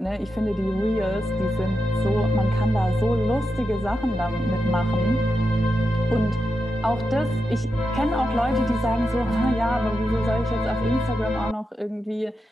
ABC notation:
X:1
M:5/4
L:1/16
Q:1/4=78
K:Am
V:1 name="Violin section"
c16- c4 | c16- c3 z | c2 c2 c2 c2 c2 c2 c2 c2 c2 c2 |]
V:2 name="Viola section"
z16 z4 | z16 z4 | [A,E]2 [A,E]2 [A,E]2 [A,E]2 [A,E]2 [A,E]2 [A,E]2 [A,E]2 [A,E]2 [A,E]2 |]
V:3 name="Cello section" clef=bass
A,,16- A,,4 | A,,16- A,,3 z | A,,4 A,,4 A,,4 A,,4 A,,4 |]
V:4 name="Double bass section" clef=bass
A,,,16- A,,,4 | A,,,16- A,,,3 z | A,,,4 A,,,4 A,,,4 A,,,4 A,,,4 |]
V:5 name="Sub bass" clef=bass
A,,,16- A,,,4 | A,,,16- A,,,4 | A,,,16- A,,,4 |]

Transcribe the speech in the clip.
Ne? Ich finde die Reels, die sind so, man kann da so lustige Sachen damit machen. Und auch das, ich kenne auch Leute, die sagen so, ja, aber wieso soll ich jetzt auf Instagram auch noch irgendwie